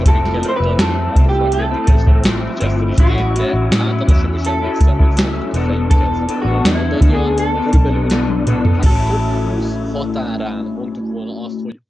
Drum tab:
CC |----------------|----------------|----------------|x---------------|
HH |x-x-x-x-x-x-x-x-|x-x-x-x-x-x-x-x-|x-x-x-x-x-x-x-x-|----------------|
SD |-o--o-------o---|-o--o-------o---|----o-------o---|----------------|
T1 |----------------|----------------|-------------o--|----------------|
T2 |----------------|----------------|--------------o-|----------------|
FT |----------------|----------------|---------------o|----------------|
BD |o-----o---oo----|o-----o---oo----|o-----o---o-----|o---------------|